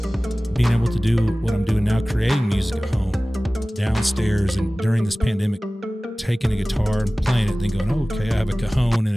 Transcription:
Already playing: A#1
0.03 G3 G4, closed hi-hat
0.14 A#1, kick
0.24 A3 A4, closed hi-hat
0.31 closed hi-hat
0.38 closed hi-hat
0.45 closed hi-hat
0.56 A#1, kick
0.65 G3 G4, clap, closed hi-hat
0.86 F3 F4, closed hi-hat
1.07 closed hi-hat
1.18 cross-stick
1.28 E3 E4
1.48 A#3 A#4, closed hi-hat
1.69 A#1 G3 G4, kick, closed hi-hat
1.90 A3 A4, closed hi-hat
2.10 A#1, kick, closed hi-hat
2.30 G3 G4, clap, closed hi-hat
2.51 A#1 A3 A4, kick, closed hi-hat
2.72 D2 A#3 A#4, closed hi-hat
2.83 cross-stick
2.93 A#1, kick, closed hi-hat
3.14 C2 C4 C5, kick, closed hi-hat
3.34 G3 G4, closed hi-hat
3.45 C2, kick
3.55 A3 A4, closed hi-hat
3.62 closed hi-hat
3.69 closed hi-hat
3.76 closed hi-hat
3.87 C2, kick
3.96 G3 G4, clap, closed hi-hat
4.17 F3 F4, closed hi-hat
4.38 closed hi-hat
4.49 cross-stick
4.59 E3 E4
4.79 A3 A4
4.99 G3 G4
5.20 A3 A4
5.62 G3 G4
5.83 A3 A4
6.04 A#3 A#4
6.45 D1 A3 A4, kick, closed hi-hat
6.65 G3 G4, closed hi-hat
6.76 D1, kick
6.86 A3 A4, closed hi-hat
6.93 closed hi-hat
7.00 closed hi-hat
7.07 closed hi-hat
7.18 D1, kick
7.27 G3 G4, clap, closed hi-hat
7.48 F3 F4, closed hi-hat
7.69 closed hi-hat
7.80 cross-stick
7.89 E3 E4
8.10 A3 A4, closed hi-hat
8.31 D1 F3 F4, kick, closed hi-hat
8.51 G3 G4, closed hi-hat
8.72 D1, kick, closed hi-hat
8.93 F4, clap, closed hi-hat

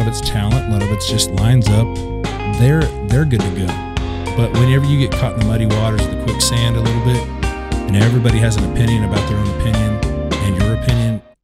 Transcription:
Already playing: G#1 G#3 C4 F4 G#4
0.22 C2, closed hi-hat
0.51 F1 F4, kick, closed hi-hat
0.80 C5, closed hi-hat
1.07 G#3 C4 F4 G#4, closed hi-hat
1.37 G1, kick, closed hi-hat
1.65 F1 G#3 C4 F4 G#4 A#4, kick, closed hi-hat
1.95 closed hi-hat
2.09 G#1
2.24 G#4, snare, closed hi-hat
2.32 G4
2.40 G#4
2.53 C2, closed hi-hat
2.82 kick, closed hi-hat
3.10 F1 G5, kick, closed hi-hat
3.38 G#3 C4 F4 G4 G#5, snare, closed hi-hat
3.68 G#4 A#5, snare, closed hi-hat
3.96 F1 F3 G#3 C4 F4 G#4, kick, crash
4.26 A#4, closed hi-hat
4.40 F1
4.54 F1 C5, snare, closed hi-hat
4.84 closed hi-hat
5.12 D5, kick, closed hi-hat
5.40 F1 G#3 C4 F4 G#4, kick, closed hi-hat
5.70 C5, snare, closed hi-hat
5.97 C2 C3 G3 A#3 C4 D#4 G4 D#5, kick, snare, closed hi-hat
6.27 C2 C5, closed hi-hat
6.34 A#4
6.42 C5
6.56 closed hi-hat
6.70 C2
6.85 C2 A#4, snare, closed hi-hat
7.14 A#4, closed hi-hat
7.43 G4, kick, closed hi-hat
7.70 A#3 C4 D#4 F4, kick, closed hi-hat
8.01 snare, closed hi-hat
8.28 C2 G#4, kick, closed hi-hat
8.57 D2 D3 A#3 C4 D4 F4, kick, closed hi-hat
8.87 A#4, closed hi-hat
9.01 D2
9.16 D2 C5, snare, closed hi-hat
9.45 closed hi-hat
9.74 D5, kick, closed hi-hat
10.01 D2 A#3 C4 D4 G4, kick, closed hi-hat
10.31 C5, snare, closed hi-hat
10.59 C2 D#5, kick, closed hi-hat
10.89 kick, crash

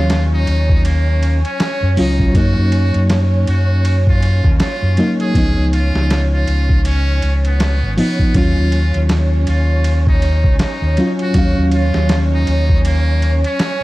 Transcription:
Already playing: D#2 F#3 C#4 F4 C#5 F5
0.10 snare, ride
0.33 D#4
0.47 D#2, ride
0.69 kick
0.85 A#3, ride
1.23 ride
1.45 C#4, ride
1.60 snare, ride
1.82 F#2
1.97 C#2 F#3 C#4 D#4 F4, open hi-hat
2.19 kick
2.34 F#2 F#3 A#3 D#4 F#4, kick, ride
2.57 F#2
2.72 ride
2.94 F#2, ride
3.10 snare, ride
3.47 F#2 F#4, ride
3.85 ride
4.07 F4, kick
4.22 ride
4.44 D#2, kick
4.60 F4, snare, ride
4.82 F#2
4.97 F#3 A#3 D#4, ride
5.20 G#4, ride
5.34 C#2 F3 B3, kick, ride
5.38 D#4
5.57 C#2
5.73 F4, ride
5.94 C#2, snare
6.10 snare, ride
6.34 F4
6.48 C#2, ride
6.69 kick
6.85 C#4, ride
7.22 C#2, ride
7.45 B3, ride
7.60 snare, ride
7.83 G#1
7.97 F3 B3 D#4, open hi-hat
8.19 kick
8.34 D#2 F#3 C#4 F4 C#5, kick, ride
8.58 D#2
8.72 ride
8.94 D#2, ride
9.09 snare, ride
9.47 D#2 F4, ride
9.84 ride
10.07 D#4, kick
10.22 ride
10.44 C#2, kick
10.59 D#4, snare, ride
10.82 D#2
10.97 F#3 C#4 F4, ride
11.19 F#4, ride
11.34 D#2 F#3 C#4, kick, ride
11.38 F5
11.57 D#2
11.72 F4, ride
11.94 D#2, snare
12.09 snare, ride
12.34 D#4
12.47 D#2, ride
12.69 kick
12.85 A#3, ride
13.22 ride
13.44 C#4, ride
13.59 snare, ride

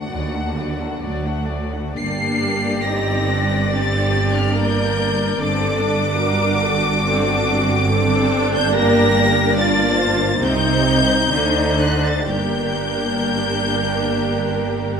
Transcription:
Already playing: A3 D4 F#4 F#5
0.11 D2 D#2 F#3 D4 F#4 D5
0.33 A3 D4 F#4 F#5
0.57 F#3 D4 F#4 D5
0.80 A3 D4 F#4 F#5
1.02 D2 F#3 D4 F#4 D5
1.26 A3 D4 F#4 F#5
1.48 F#3 D4 F#4 D5
1.72 A3 D4 F#4 F#5
1.95 G1 G2 A#3 D4 G4 D5 C7
2.84 C4 D#4 A#6
3.28 D4
3.71 C4 D4 G4 A6
4.35 F6
4.54 A#3 A#4 G6
4.96 A#3
5.38 G1 G2 C4 D4 A4 D6
5.79 D4
6.20 F#4 A#4
6.61 A4
7.05 C4 D4
7.47 C4
7.89 C4 D4 A4
8.55 G6
8.71 A#3 G4 A#4 A#6
9.14 A#3
9.55 D4 F4 D5 A6
9.96 C5
10.40 C2 C3 C4 D#4 C5 G6
11.30 D2 D3 A3 D4 C5
11.80 F#6
12.05 A6
12.28 G1 G2 A#3 D4 G4 A#4 G6

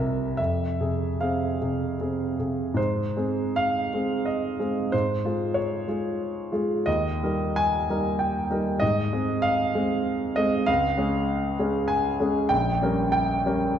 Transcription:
Already playing: C2 C3 E5
0.00 A#4
0.37 F2 E5
0.81 C3 G#4
1.21 C4 G#4 F5
1.61 C3 G#4
2.01 C4 G#4
2.39 C3 G#4
2.74 G#2 C5
3.17 G#3 C4 G#4
3.56 F5
3.93 G#3 C4 G#4
4.25 D#5
4.59 G#3 C4 G#4
4.92 G#2 C5
5.25 G#3 F4 G#4
5.54 C#5
5.88 G#3 F4 G#4
6.52 G#3 F4 G#4
6.86 D#2 D#5
7.23 G3 D#4 A#4
7.56 G#5
7.89 G3 D#4 A#4
8.19 G5
8.50 G3 D#4 A#4
8.80 G#2 D#5
9.13 G#3 C4 G#4
9.42 F5
9.75 G#3 C4 G#4
10.36 G#3 C4 G#4 D#5
10.66 C#2 F5
10.97 G#3 C#4 G#4
11.59 G#3 C#4 G#4
11.88 G#5
12.20 G#3 C#4 G#4
12.49 A#1 G5
12.82 G3 C#4 A#4
13.12 G5
13.46 G3 C#4 A#4

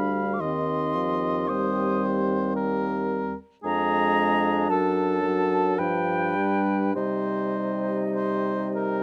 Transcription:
Already playing: D2 G3 D4 F5 B5
0.33 D6
0.39 D#2 D#3 C4 D#5 C6
0.95 F3
1.48 G3 C4 C5 D#6
2.56 A#4
3.63 F2 G#3 D4 G#4 A#5
4.69 F#2 F#3 A4 A5
5.23 F#3
5.78 G2 F3 D4 B4 G5
6.36 G3
6.94 C3 G3 D#4 C5 D#5
8.15 C5
8.75 A#4

